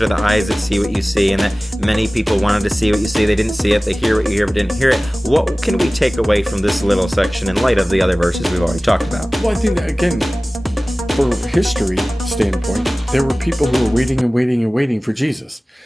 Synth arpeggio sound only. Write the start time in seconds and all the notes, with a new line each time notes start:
0.07 B3
0.18 A#3
0.29 B3
0.40 A#3
0.62 B3
0.73 A#3
0.84 B3
0.95 A#3
1.17 B3
1.28 A#3
1.39 B3
1.50 A#3
1.72 B3
1.83 A#3
1.94 B3
2.05 A#3
2.27 B3
2.39 A#3
2.49 B3
2.61 A#3
2.83 B3
2.93 A#3
3.05 A#3
3.15 A#3
3.37 A#3
3.49 E4
3.60 B3
3.71 A#3
3.93 B3
4.04 A#3
4.15 B3
4.26 A#3
4.48 B3
4.59 A#3
4.70 B3
4.81 A#3
5.03 B3
5.14 A#3
5.25 B3
5.36 A#3
5.58 B3
5.70 A#3
5.80 B3
5.92 A#3
6.14 B3
6.24 A#3
6.36 B3
6.46 A#3
6.68 B3
6.80 A#3
6.91 B3
7.02 A#3
7.24 B3
7.35 A#3
7.46 B3
7.57 A#3
7.79 B3
7.90 A#3
8.01 B3
8.12 A#3
8.34 B3
8.45 A#3
8.56 B3
8.67 A#3
8.89 B3
9.01 A#3
9.11 B3
9.23 A#3
9.45 B3
9.55 A#3
9.67 B3
9.77 A#3
9.99 A#3
10.11 A#3
10.21 B3
10.33 A#3
10.55 A#3
10.65 A#3
10.88 B3
10.99 A#3
11.10 B3
11.21 A#3
11.43 B3
11.54 A#3
11.65 B3
11.76 A#3
11.98 B3
12.09 A#3
12.20 B3
12.31 A#3
12.53 B3
12.64 A#3
12.75 B3
12.86 A#3
13.08 B3
13.19 A#3
13.30 B3
13.41 A#3
13.63 B3
13.74 A#3
13.86 B3
13.96 A#3